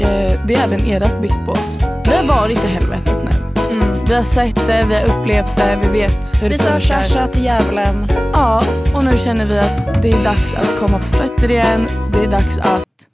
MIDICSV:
0, 0, Header, 1, 4, 480
1, 0, Start_track
1, 0, Key_signature, 5, "major"
1, 0, Tempo, 504202
1, 30, Time_signature, 4, 2, 24, 8
1, 12222, End_track
2, 0, Start_track
2, 0, Title_t, "Upright piano"
2, 0, Program_c, 0, 0
2, 21, Note_on_c, 0, 61, 89
2, 30, Note_on_c, 0, 66, 83
2, 38, Note_on_c, 0, 70, 101
2, 389, Note_off_c, 0, 61, 0
2, 394, Note_off_c, 0, 66, 0
2, 398, Note_off_c, 0, 70, 0
2, 512, Note_on_c, 0, 61, 80
2, 521, Note_on_c, 0, 66, 70
2, 529, Note_on_c, 0, 70, 93
2, 875, Note_off_c, 0, 61, 0
2, 880, Note_off_c, 0, 66, 0
2, 884, Note_off_c, 0, 70, 0
2, 994, Note_on_c, 0, 61, 71
2, 994, Note_on_c, 0, 70, 86
2, 997, Note_on_c, 0, 66, 63
2, 1243, Note_on_c, 0, 82, 57
2, 1357, Note_off_c, 0, 61, 0
2, 1357, Note_off_c, 0, 70, 0
2, 1358, Note_off_c, 0, 66, 0
2, 1461, Note_off_c, 0, 82, 0
2, 1480, Note_on_c, 0, 68, 65
2, 1482, Note_on_c, 0, 80, 75
2, 1700, Note_off_c, 0, 80, 0
2, 1704, Note_off_c, 0, 68, 0
2, 1732, Note_on_c, 0, 78, 61
2, 1737, Note_on_c, 0, 70, 62
2, 1742, Note_on_c, 0, 61, 57
2, 1946, Note_off_c, 0, 78, 0
2, 1964, Note_on_c, 0, 64, 92
2, 1965, Note_on_c, 0, 52, 62
2, 1970, Note_on_c, 0, 67, 72
2, 1976, Note_on_c, 0, 71, 106
2, 2019, Note_off_c, 0, 67, 0
2, 2025, Note_on_c, 0, 68, 89
2, 2182, Note_off_c, 0, 70, 0
2, 2184, Note_off_c, 0, 61, 0
2, 2322, Note_off_c, 0, 64, 0
2, 2328, Note_off_c, 0, 71, 0
2, 2353, Note_off_c, 0, 68, 0
2, 2439, Note_on_c, 0, 64, 76
2, 2441, Note_on_c, 0, 67, 61
2, 2444, Note_on_c, 0, 71, 82
2, 2494, Note_off_c, 0, 67, 0
2, 2495, Note_on_c, 0, 68, 76
2, 2641, Note_off_c, 0, 52, 0
2, 2800, Note_off_c, 0, 64, 0
2, 2803, Note_off_c, 0, 71, 0
2, 2828, Note_off_c, 0, 68, 0
2, 2908, Note_on_c, 0, 64, 72
2, 2924, Note_on_c, 0, 68, 67
2, 2925, Note_on_c, 0, 71, 79
2, 3275, Note_off_c, 0, 64, 0
2, 3283, Note_off_c, 0, 68, 0
2, 3283, Note_off_c, 0, 71, 0
2, 3385, Note_on_c, 0, 64, 85
2, 3396, Note_on_c, 0, 68, 76
2, 3405, Note_on_c, 0, 71, 97
2, 3609, Note_on_c, 0, 63, 84
2, 3614, Note_off_c, 0, 71, 0
2, 3618, Note_on_c, 0, 47, 68
2, 3618, Note_on_c, 0, 66, 76
2, 3628, Note_on_c, 0, 71, 86
2, 3629, Note_off_c, 0, 64, 0
2, 3635, Note_off_c, 0, 68, 0
2, 4198, Note_off_c, 0, 63, 0
2, 4202, Note_off_c, 0, 66, 0
2, 4207, Note_off_c, 0, 71, 0
2, 4308, Note_off_c, 0, 47, 0
2, 4346, Note_on_c, 0, 63, 86
2, 4351, Note_on_c, 0, 66, 70
2, 4355, Note_on_c, 0, 70, 91
2, 4591, Note_on_c, 0, 83, 65
2, 4714, Note_off_c, 0, 63, 0
2, 4717, Note_off_c, 0, 66, 0
2, 4719, Note_off_c, 0, 70, 0
2, 4816, Note_off_c, 0, 83, 0
2, 4831, Note_on_c, 0, 63, 76
2, 4839, Note_on_c, 0, 80, 69
2, 4841, Note_on_c, 0, 66, 68
2, 4846, Note_on_c, 0, 71, 92
2, 5060, Note_off_c, 0, 80, 0
2, 5064, Note_on_c, 0, 78, 64
2, 5196, Note_off_c, 0, 63, 0
2, 5202, Note_off_c, 0, 66, 0
2, 5204, Note_off_c, 0, 71, 0
2, 5292, Note_off_c, 0, 78, 0
2, 5318, Note_on_c, 0, 78, 81
2, 5320, Note_on_c, 0, 66, 86
2, 5322, Note_on_c, 0, 63, 87
2, 5331, Note_on_c, 0, 71, 103
2, 5541, Note_off_c, 0, 66, 0
2, 5550, Note_on_c, 0, 61, 89
2, 5555, Note_on_c, 0, 66, 82
2, 5558, Note_off_c, 0, 63, 0
2, 5563, Note_off_c, 0, 71, 0
2, 5564, Note_on_c, 0, 70, 97
2, 5763, Note_off_c, 0, 78, 0
2, 6129, Note_off_c, 0, 61, 0
2, 6131, Note_off_c, 0, 66, 0
2, 6136, Note_off_c, 0, 70, 0
2, 6270, Note_on_c, 0, 61, 87
2, 6270, Note_on_c, 0, 66, 79
2, 6276, Note_on_c, 0, 70, 89
2, 6636, Note_off_c, 0, 61, 0
2, 6636, Note_off_c, 0, 66, 0
2, 6640, Note_off_c, 0, 70, 0
2, 6757, Note_on_c, 0, 61, 79
2, 6758, Note_on_c, 0, 66, 78
2, 6768, Note_on_c, 0, 70, 85
2, 7120, Note_off_c, 0, 61, 0
2, 7120, Note_off_c, 0, 66, 0
2, 7126, Note_off_c, 0, 70, 0
2, 7220, Note_on_c, 0, 61, 89
2, 7225, Note_on_c, 0, 66, 82
2, 7229, Note_on_c, 0, 70, 92
2, 7592, Note_off_c, 0, 61, 0
2, 7594, Note_off_c, 0, 66, 0
2, 7596, Note_off_c, 0, 70, 0
2, 7699, Note_on_c, 0, 61, 104
2, 7706, Note_on_c, 0, 69, 86
2, 7708, Note_on_c, 0, 66, 89
2, 7767, Note_on_c, 0, 70, 109
2, 7768, Note_off_c, 0, 69, 0
2, 8071, Note_off_c, 0, 61, 0
2, 8075, Note_off_c, 0, 66, 0
2, 8105, Note_off_c, 0, 70, 0
2, 8198, Note_on_c, 0, 61, 85
2, 8199, Note_on_c, 0, 66, 75
2, 8205, Note_on_c, 0, 68, 71
2, 8257, Note_on_c, 0, 70, 96
2, 8258, Note_off_c, 0, 68, 0
2, 8560, Note_off_c, 0, 61, 0
2, 8561, Note_off_c, 0, 66, 0
2, 8590, Note_off_c, 0, 70, 0
2, 8658, Note_on_c, 0, 61, 79
2, 8662, Note_on_c, 0, 66, 70
2, 8671, Note_on_c, 0, 70, 88
2, 9030, Note_off_c, 0, 61, 0
2, 9032, Note_off_c, 0, 66, 0
2, 9036, Note_off_c, 0, 70, 0
2, 9148, Note_on_c, 0, 78, 72
2, 9150, Note_on_c, 0, 70, 61
2, 9379, Note_off_c, 0, 78, 0
2, 9380, Note_off_c, 0, 70, 0
2, 9397, Note_on_c, 0, 73, 72
2, 9402, Note_on_c, 0, 64, 57
2, 9634, Note_on_c, 0, 63, 82
2, 9638, Note_on_c, 0, 47, 73
2, 9641, Note_on_c, 0, 71, 95
2, 9642, Note_on_c, 0, 66, 74
2, 9851, Note_off_c, 0, 73, 0
2, 9854, Note_off_c, 0, 64, 0
2, 9997, Note_off_c, 0, 63, 0
2, 10001, Note_off_c, 0, 71, 0
2, 10002, Note_off_c, 0, 66, 0
2, 10100, Note_on_c, 0, 63, 88
2, 10100, Note_on_c, 0, 66, 83
2, 10107, Note_on_c, 0, 69, 70
2, 10163, Note_on_c, 0, 70, 96
2, 10168, Note_off_c, 0, 69, 0
2, 10317, Note_off_c, 0, 47, 0
2, 10470, Note_off_c, 0, 63, 0
2, 10470, Note_off_c, 0, 66, 0
2, 10502, Note_off_c, 0, 70, 0
2, 10588, Note_on_c, 0, 63, 81
2, 10601, Note_on_c, 0, 71, 82
2, 10602, Note_on_c, 0, 66, 76
2, 10954, Note_off_c, 0, 63, 0
2, 10960, Note_off_c, 0, 71, 0
2, 10961, Note_off_c, 0, 66, 0
2, 11066, Note_on_c, 0, 63, 94
2, 11073, Note_on_c, 0, 66, 83
2, 11075, Note_on_c, 0, 71, 107
2, 11432, Note_off_c, 0, 63, 0
2, 11436, Note_off_c, 0, 66, 0
2, 11437, Note_off_c, 0, 71, 0
2, 11542, Note_on_c, 0, 63, 77
2, 11548, Note_on_c, 0, 66, 75
2, 11550, Note_on_c, 0, 47, 68
2, 11555, Note_on_c, 0, 71, 92
2, 11910, Note_off_c, 0, 63, 0
2, 11913, Note_off_c, 0, 66, 0
2, 11916, Note_off_c, 0, 71, 0
2, 12038, Note_on_c, 0, 63, 88
2, 12041, Note_on_c, 0, 66, 82
2, 12047, Note_on_c, 0, 71, 105
2, 12222, Note_off_c, 0, 47, 0
2, 12222, Note_off_c, 0, 63, 0
2, 12222, Note_off_c, 0, 66, 0
2, 12222, Note_off_c, 0, 71, 0
2, 12222, End_track
3, 0, Start_track
3, 0, Title_t, "Analog synth bass"
3, 0, Program_c, 1, 38
3, 29, Note_on_c, 1, 30, 104
3, 270, Note_on_c, 1, 37, 101
3, 284, Note_off_c, 1, 30, 0
3, 471, Note_off_c, 1, 37, 0
3, 517, Note_on_c, 1, 42, 92
3, 715, Note_off_c, 1, 42, 0
3, 752, Note_on_c, 1, 37, 78
3, 952, Note_off_c, 1, 37, 0
3, 993, Note_on_c, 1, 42, 99
3, 1193, Note_off_c, 1, 42, 0
3, 1233, Note_on_c, 1, 40, 83
3, 1534, Note_off_c, 1, 40, 0
3, 1587, Note_on_c, 1, 39, 77
3, 1689, Note_off_c, 1, 39, 0
3, 1716, Note_on_c, 1, 29, 77
3, 1915, Note_off_c, 1, 29, 0
3, 1956, Note_on_c, 1, 28, 108
3, 2155, Note_off_c, 1, 28, 0
3, 2192, Note_on_c, 1, 35, 100
3, 2393, Note_off_c, 1, 35, 0
3, 2427, Note_on_c, 1, 28, 92
3, 2630, Note_off_c, 1, 28, 0
3, 2677, Note_on_c, 1, 30, 83
3, 2876, Note_off_c, 1, 30, 0
3, 2914, Note_on_c, 1, 32, 91
3, 3155, Note_on_c, 1, 30, 92
3, 3169, Note_off_c, 1, 32, 0
3, 3355, Note_off_c, 1, 30, 0
3, 3380, Note_on_c, 1, 32, 85
3, 3486, Note_off_c, 1, 32, 0
3, 3630, Note_on_c, 1, 35, 84
3, 3732, Note_off_c, 1, 35, 0
3, 3743, Note_on_c, 1, 36, 95
3, 3848, Note_off_c, 1, 36, 0
3, 3871, Note_on_c, 1, 35, 99
3, 4073, Note_off_c, 1, 35, 0
3, 4105, Note_on_c, 1, 30, 101
3, 4310, Note_off_c, 1, 30, 0
3, 4340, Note_on_c, 1, 37, 92
3, 4546, Note_off_c, 1, 37, 0
3, 4587, Note_on_c, 1, 35, 85
3, 4791, Note_off_c, 1, 35, 0
3, 4827, Note_on_c, 1, 47, 100
3, 5031, Note_off_c, 1, 47, 0
3, 5071, Note_on_c, 1, 30, 89
3, 5474, Note_off_c, 1, 30, 0
3, 5551, Note_on_c, 1, 30, 82
3, 5954, Note_off_c, 1, 30, 0
3, 6032, Note_on_c, 1, 37, 102
3, 6234, Note_off_c, 1, 37, 0
3, 6274, Note_on_c, 1, 42, 101
3, 6475, Note_off_c, 1, 42, 0
3, 6511, Note_on_c, 1, 34, 85
3, 6915, Note_off_c, 1, 34, 0
3, 6988, Note_on_c, 1, 35, 96
3, 7191, Note_off_c, 1, 35, 0
3, 7227, Note_on_c, 1, 37, 94
3, 7331, Note_off_c, 1, 37, 0
3, 7474, Note_on_c, 1, 32, 95
3, 7575, Note_off_c, 1, 32, 0
3, 7587, Note_on_c, 1, 31, 88
3, 7691, Note_off_c, 1, 31, 0
3, 7711, Note_on_c, 1, 30, 111
3, 7913, Note_off_c, 1, 30, 0
3, 7951, Note_on_c, 1, 37, 108
3, 8153, Note_off_c, 1, 37, 0
3, 8186, Note_on_c, 1, 39, 83
3, 8390, Note_off_c, 1, 39, 0
3, 8433, Note_on_c, 1, 39, 86
3, 8634, Note_off_c, 1, 39, 0
3, 8675, Note_on_c, 1, 42, 95
3, 8876, Note_off_c, 1, 42, 0
3, 8907, Note_on_c, 1, 37, 86
3, 9312, Note_off_c, 1, 37, 0
3, 9385, Note_on_c, 1, 36, 82
3, 9589, Note_off_c, 1, 36, 0
3, 9630, Note_on_c, 1, 35, 109
3, 9832, Note_off_c, 1, 35, 0
3, 9872, Note_on_c, 1, 30, 112
3, 10073, Note_off_c, 1, 30, 0
3, 10232, Note_on_c, 1, 34, 46
3, 10280, Note_off_c, 1, 34, 0
3, 10352, Note_on_c, 1, 34, 88
3, 10653, Note_off_c, 1, 34, 0
3, 10832, Note_on_c, 1, 35, 85
3, 10933, Note_off_c, 1, 35, 0
3, 10957, Note_on_c, 1, 37, 81
3, 11055, Note_off_c, 1, 37, 0
3, 11070, Note_on_c, 1, 35, 90
3, 11271, Note_off_c, 1, 35, 0
3, 11315, Note_on_c, 1, 36, 90
3, 11514, Note_off_c, 1, 36, 0
3, 11552, Note_on_c, 1, 35, 103
3, 11792, Note_on_c, 1, 39, 95
3, 11807, Note_off_c, 1, 35, 0
3, 11992, Note_off_c, 1, 39, 0
3, 12155, Note_on_c, 1, 39, 49
3, 12201, Note_off_c, 1, 39, 0
3, 12222, End_track
4, 0, Start_track
4, 0, Title_t, "Drums"
4, 32, Note_on_c, 9, 36, 107
4, 34, Note_on_c, 9, 42, 78
4, 127, Note_off_c, 9, 36, 0
4, 129, Note_off_c, 9, 42, 0
4, 273, Note_on_c, 9, 36, 83
4, 283, Note_on_c, 9, 42, 74
4, 369, Note_off_c, 9, 36, 0
4, 378, Note_off_c, 9, 42, 0
4, 512, Note_on_c, 9, 42, 71
4, 522, Note_on_c, 9, 38, 85
4, 607, Note_off_c, 9, 42, 0
4, 617, Note_off_c, 9, 38, 0
4, 750, Note_on_c, 9, 42, 65
4, 754, Note_on_c, 9, 36, 88
4, 845, Note_off_c, 9, 42, 0
4, 849, Note_off_c, 9, 36, 0
4, 995, Note_on_c, 9, 36, 93
4, 996, Note_on_c, 9, 42, 87
4, 1090, Note_off_c, 9, 36, 0
4, 1092, Note_off_c, 9, 42, 0
4, 1233, Note_on_c, 9, 36, 89
4, 1234, Note_on_c, 9, 42, 64
4, 1328, Note_off_c, 9, 36, 0
4, 1329, Note_off_c, 9, 42, 0
4, 1474, Note_on_c, 9, 38, 95
4, 1480, Note_on_c, 9, 42, 89
4, 1569, Note_off_c, 9, 38, 0
4, 1575, Note_off_c, 9, 42, 0
4, 1706, Note_on_c, 9, 42, 73
4, 1716, Note_on_c, 9, 36, 85
4, 1801, Note_off_c, 9, 42, 0
4, 1811, Note_off_c, 9, 36, 0
4, 1948, Note_on_c, 9, 49, 88
4, 1954, Note_on_c, 9, 36, 100
4, 2044, Note_off_c, 9, 49, 0
4, 2049, Note_off_c, 9, 36, 0
4, 2194, Note_on_c, 9, 36, 81
4, 2198, Note_on_c, 9, 42, 71
4, 2289, Note_off_c, 9, 36, 0
4, 2293, Note_off_c, 9, 42, 0
4, 2427, Note_on_c, 9, 42, 77
4, 2438, Note_on_c, 9, 38, 95
4, 2522, Note_off_c, 9, 42, 0
4, 2533, Note_off_c, 9, 38, 0
4, 2667, Note_on_c, 9, 42, 68
4, 2674, Note_on_c, 9, 36, 92
4, 2762, Note_off_c, 9, 42, 0
4, 2770, Note_off_c, 9, 36, 0
4, 2916, Note_on_c, 9, 36, 91
4, 2919, Note_on_c, 9, 42, 90
4, 3011, Note_off_c, 9, 36, 0
4, 3014, Note_off_c, 9, 42, 0
4, 3153, Note_on_c, 9, 36, 95
4, 3155, Note_on_c, 9, 42, 68
4, 3248, Note_off_c, 9, 36, 0
4, 3251, Note_off_c, 9, 42, 0
4, 3392, Note_on_c, 9, 38, 96
4, 3399, Note_on_c, 9, 42, 86
4, 3487, Note_off_c, 9, 38, 0
4, 3494, Note_off_c, 9, 42, 0
4, 3521, Note_on_c, 9, 38, 36
4, 3616, Note_off_c, 9, 38, 0
4, 3628, Note_on_c, 9, 42, 78
4, 3634, Note_on_c, 9, 36, 92
4, 3723, Note_off_c, 9, 42, 0
4, 3729, Note_off_c, 9, 36, 0
4, 3755, Note_on_c, 9, 42, 52
4, 3850, Note_off_c, 9, 42, 0
4, 3867, Note_on_c, 9, 42, 78
4, 3870, Note_on_c, 9, 36, 117
4, 3962, Note_off_c, 9, 42, 0
4, 3965, Note_off_c, 9, 36, 0
4, 4108, Note_on_c, 9, 36, 87
4, 4113, Note_on_c, 9, 42, 78
4, 4204, Note_off_c, 9, 36, 0
4, 4208, Note_off_c, 9, 42, 0
4, 4336, Note_on_c, 9, 42, 73
4, 4347, Note_on_c, 9, 38, 98
4, 4432, Note_off_c, 9, 42, 0
4, 4442, Note_off_c, 9, 38, 0
4, 4581, Note_on_c, 9, 42, 68
4, 4589, Note_on_c, 9, 36, 91
4, 4676, Note_off_c, 9, 42, 0
4, 4684, Note_off_c, 9, 36, 0
4, 4706, Note_on_c, 9, 38, 36
4, 4706, Note_on_c, 9, 42, 51
4, 4801, Note_off_c, 9, 38, 0
4, 4802, Note_off_c, 9, 42, 0
4, 4830, Note_on_c, 9, 36, 91
4, 4833, Note_on_c, 9, 42, 98
4, 4925, Note_off_c, 9, 36, 0
4, 4928, Note_off_c, 9, 42, 0
4, 5068, Note_on_c, 9, 42, 74
4, 5069, Note_on_c, 9, 36, 91
4, 5163, Note_off_c, 9, 42, 0
4, 5164, Note_off_c, 9, 36, 0
4, 5198, Note_on_c, 9, 38, 34
4, 5293, Note_off_c, 9, 38, 0
4, 5305, Note_on_c, 9, 38, 109
4, 5312, Note_on_c, 9, 42, 90
4, 5401, Note_off_c, 9, 38, 0
4, 5407, Note_off_c, 9, 42, 0
4, 5546, Note_on_c, 9, 42, 81
4, 5552, Note_on_c, 9, 36, 98
4, 5641, Note_off_c, 9, 42, 0
4, 5647, Note_off_c, 9, 36, 0
4, 5791, Note_on_c, 9, 36, 117
4, 5791, Note_on_c, 9, 42, 83
4, 5887, Note_off_c, 9, 36, 0
4, 5887, Note_off_c, 9, 42, 0
4, 6031, Note_on_c, 9, 36, 91
4, 6038, Note_on_c, 9, 42, 80
4, 6127, Note_off_c, 9, 36, 0
4, 6133, Note_off_c, 9, 42, 0
4, 6272, Note_on_c, 9, 42, 80
4, 6283, Note_on_c, 9, 38, 93
4, 6367, Note_off_c, 9, 42, 0
4, 6378, Note_off_c, 9, 38, 0
4, 6511, Note_on_c, 9, 42, 71
4, 6514, Note_on_c, 9, 36, 95
4, 6606, Note_off_c, 9, 42, 0
4, 6610, Note_off_c, 9, 36, 0
4, 6643, Note_on_c, 9, 38, 37
4, 6644, Note_on_c, 9, 42, 49
4, 6739, Note_off_c, 9, 38, 0
4, 6739, Note_off_c, 9, 42, 0
4, 6756, Note_on_c, 9, 36, 98
4, 6759, Note_on_c, 9, 42, 90
4, 6852, Note_off_c, 9, 36, 0
4, 6854, Note_off_c, 9, 42, 0
4, 6992, Note_on_c, 9, 36, 93
4, 6995, Note_on_c, 9, 42, 68
4, 7087, Note_off_c, 9, 36, 0
4, 7090, Note_off_c, 9, 42, 0
4, 7121, Note_on_c, 9, 38, 36
4, 7216, Note_off_c, 9, 38, 0
4, 7232, Note_on_c, 9, 38, 104
4, 7238, Note_on_c, 9, 42, 89
4, 7327, Note_off_c, 9, 38, 0
4, 7333, Note_off_c, 9, 42, 0
4, 7470, Note_on_c, 9, 42, 79
4, 7475, Note_on_c, 9, 36, 104
4, 7566, Note_off_c, 9, 42, 0
4, 7570, Note_off_c, 9, 36, 0
4, 7712, Note_on_c, 9, 36, 112
4, 7716, Note_on_c, 9, 42, 84
4, 7808, Note_off_c, 9, 36, 0
4, 7811, Note_off_c, 9, 42, 0
4, 7952, Note_on_c, 9, 36, 89
4, 7957, Note_on_c, 9, 42, 77
4, 8047, Note_off_c, 9, 36, 0
4, 8052, Note_off_c, 9, 42, 0
4, 8190, Note_on_c, 9, 42, 80
4, 8200, Note_on_c, 9, 38, 99
4, 8285, Note_off_c, 9, 42, 0
4, 8295, Note_off_c, 9, 38, 0
4, 8427, Note_on_c, 9, 42, 73
4, 8433, Note_on_c, 9, 36, 89
4, 8522, Note_off_c, 9, 42, 0
4, 8528, Note_off_c, 9, 36, 0
4, 8560, Note_on_c, 9, 38, 34
4, 8560, Note_on_c, 9, 42, 52
4, 8655, Note_off_c, 9, 38, 0
4, 8656, Note_off_c, 9, 42, 0
4, 8673, Note_on_c, 9, 36, 97
4, 8679, Note_on_c, 9, 42, 92
4, 8769, Note_off_c, 9, 36, 0
4, 8775, Note_off_c, 9, 42, 0
4, 8912, Note_on_c, 9, 42, 69
4, 9007, Note_off_c, 9, 42, 0
4, 9035, Note_on_c, 9, 38, 36
4, 9131, Note_off_c, 9, 38, 0
4, 9153, Note_on_c, 9, 38, 63
4, 9249, Note_off_c, 9, 38, 0
4, 9308, Note_on_c, 9, 45, 71
4, 9404, Note_off_c, 9, 45, 0
4, 9466, Note_on_c, 9, 43, 103
4, 9562, Note_off_c, 9, 43, 0
4, 9631, Note_on_c, 9, 49, 99
4, 9632, Note_on_c, 9, 36, 121
4, 9726, Note_off_c, 9, 49, 0
4, 9727, Note_off_c, 9, 36, 0
4, 9872, Note_on_c, 9, 36, 89
4, 9881, Note_on_c, 9, 42, 80
4, 9968, Note_off_c, 9, 36, 0
4, 9976, Note_off_c, 9, 42, 0
4, 10113, Note_on_c, 9, 42, 88
4, 10124, Note_on_c, 9, 38, 103
4, 10208, Note_off_c, 9, 42, 0
4, 10219, Note_off_c, 9, 38, 0
4, 10352, Note_on_c, 9, 42, 69
4, 10355, Note_on_c, 9, 36, 100
4, 10447, Note_off_c, 9, 42, 0
4, 10450, Note_off_c, 9, 36, 0
4, 10478, Note_on_c, 9, 38, 40
4, 10573, Note_off_c, 9, 38, 0
4, 10595, Note_on_c, 9, 36, 99
4, 10596, Note_on_c, 9, 42, 97
4, 10690, Note_off_c, 9, 36, 0
4, 10692, Note_off_c, 9, 42, 0
4, 10833, Note_on_c, 9, 36, 92
4, 10836, Note_on_c, 9, 42, 72
4, 10928, Note_off_c, 9, 36, 0
4, 10932, Note_off_c, 9, 42, 0
4, 11077, Note_on_c, 9, 38, 108
4, 11083, Note_on_c, 9, 42, 94
4, 11172, Note_off_c, 9, 38, 0
4, 11178, Note_off_c, 9, 42, 0
4, 11311, Note_on_c, 9, 42, 78
4, 11406, Note_off_c, 9, 42, 0
4, 11553, Note_on_c, 9, 36, 118
4, 11553, Note_on_c, 9, 42, 81
4, 11648, Note_off_c, 9, 36, 0
4, 11648, Note_off_c, 9, 42, 0
4, 11793, Note_on_c, 9, 36, 88
4, 11804, Note_on_c, 9, 42, 79
4, 11889, Note_off_c, 9, 36, 0
4, 11899, Note_off_c, 9, 42, 0
4, 12029, Note_on_c, 9, 42, 75
4, 12040, Note_on_c, 9, 38, 97
4, 12125, Note_off_c, 9, 42, 0
4, 12135, Note_off_c, 9, 38, 0
4, 12222, End_track
0, 0, End_of_file